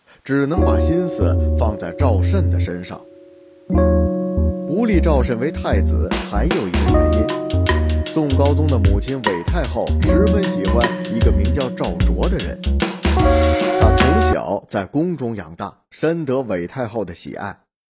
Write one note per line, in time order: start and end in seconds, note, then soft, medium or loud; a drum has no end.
0.54 3.68 D#4 medium
0.54 3.67 F#4 medium
0.58 0.90 D#2 loud
0.58 3.70 F4 medium
0.62 3.71 C#5 medium
1.21 1.39 F2 medium
1.37 1.69 D#2 medium
2.00 2.64 F2 medium
3.70 6.83 F#3 medium
3.70 6.84 D#4 medium
3.74 4.06 D#2 loud
3.74 6.85 F4 medium
3.74 6.87 C#5 medium
4.37 4.50 D#2 medium
4.93 5.25 C#2 medium
5.55 5.61 D#2 soft
5.72 6.04 D#2 medium
6.11 6.20 A#1 soft
6.11 snare soft
6.35 6.47 A#1 medium
6.51 snare medium
6.74 6.87 D2 medium
6.74 snare medium
6.86 7.22 D#2 loud
6.86 10.00 D#4 medium
6.86 9.99 F#4 medium
6.86 kick medium
6.86 closed hi-hat medium
6.92 10.02 F4 medium
6.92 10.03 D#5 medium
7.12 closed hi-hat soft
7.28 cross-stick soft
7.28 closed hi-hat medium
7.50 7.66 F2 medium
7.50 closed hi-hat soft
7.66 8.01 D#2 medium
7.66 cross-stick medium
7.66 closed hi-hat medium
7.90 closed hi-hat soft
8.06 closed hi-hat medium
8.30 8.96 F2 medium
8.30 closed hi-hat soft
8.45 closed hi-hat medium
8.69 closed hi-hat soft
8.85 kick medium
8.85 closed hi-hat soft
9.08 closed hi-hat soft
9.24 cross-stick medium
9.24 closed hi-hat medium
9.48 kick medium
9.48 closed hi-hat soft
9.64 9.75 D#2 soft
9.64 closed hi-hat medium
9.87 10.02 D#2 medium
9.87 closed hi-hat soft
10.01 10.37 D#2 loud
10.01 10.10 F3 medium
10.01 13.16 D#4 medium
10.01 kick medium
10.01 closed hi-hat medium
10.07 13.17 F#3 medium
10.07 13.17 F4 medium
10.07 13.18 C#5 medium
10.27 closed hi-hat soft
10.43 cross-stick soft
10.43 closed hi-hat medium
10.65 10.81 C#2 medium
10.65 cross-stick soft
10.65 closed hi-hat soft
10.81 cross-stick loud
10.81 closed hi-hat medium
11.05 closed hi-hat soft
11.21 11.55 D#2 loud
11.21 kick medium
11.21 closed hi-hat medium
11.45 closed hi-hat soft
11.60 closed hi-hat medium
11.84 11.92 A#1 soft
11.84 closed hi-hat soft
12.00 12.34 A#1 medium
12.00 kick medium
12.00 closed hi-hat soft
12.23 closed hi-hat soft
12.39 12.51 C#2 soft
12.39 closed hi-hat medium
12.63 12.78 C#2 medium
12.63 closed hi-hat soft
12.80 snare medium
12.80 closed hi-hat medium
13.03 13.18 D2 medium
13.03 snare medium
13.03 closed hi-hat soft
13.17 14.34 D#4 medium
13.17 14.34 F#4 medium
13.17 kick medium
13.17 closed hi-hat medium
13.17 crash medium
13.21 13.53 D#2 loud
13.21 14.34 F5 medium
13.25 14.34 C#5 medium
13.43 closed hi-hat soft
13.59 14.34 F#4 medium
13.59 snare soft
13.59 closed hi-hat medium
13.81 13.96 F2 medium
13.81 kick medium
13.81 closed hi-hat soft
13.98 14.32 D#2 medium
13.98 snare medium
13.98 clap medium
13.98 closed hi-hat medium
14.21 closed hi-hat soft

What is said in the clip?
只能把心思放在赵慎的身上。不立赵慎为太子，还有一个原因。宋高宗的母亲韦太后十分喜欢一个名叫赵卓的人，他从小在宫中养大，深得韦太后的喜爱，